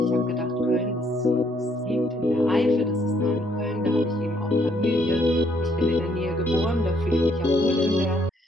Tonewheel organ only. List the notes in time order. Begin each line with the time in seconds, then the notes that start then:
Already playing: B3 D#4 F#4 B4
0.59 B3 D#4 F#4 B4
1.25 B3 D#4 F#4 B4
1.90 B3 D#4 F#4 B4
2.22 B3 D#4 G#4 B4
3.20 B3 D#4 G#4 B4
3.85 B3 D#4 G#4 B4
4.51 B3 D#4 G#4 B4
4.83 B3 E4 G#4 B4
5.81 B3 E4 G#4 B4
6.46 B3 E4 G#4 B4
7.11 B3 E4 G#4 B4
7.44 C#4 F#4 G#4 C#5